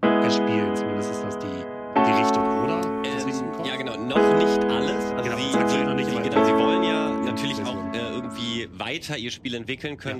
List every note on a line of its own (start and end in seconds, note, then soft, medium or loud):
0.03 1.92 G#3 medium
0.03 1.92 B3 medium
0.03 1.92 E4 medium
0.03 1.92 G#4 medium
1.96 4.12 A3 medium
1.96 4.12 C#4 medium
1.96 4.12 F#4 medium
1.96 4.12 A4 medium
4.15 5.51 G#3 medium
4.15 5.51 B3 medium
4.15 5.51 E4 medium
4.15 5.51 G#4 medium
5.53 6.36 G#3 medium
5.53 6.36 B3 medium
5.53 6.35 E4 soft
5.53 6.36 G#4 medium
6.36 8.52 A3 medium
6.36 8.52 C#4 medium
6.36 8.53 E4 medium
6.36 8.53 A4 medium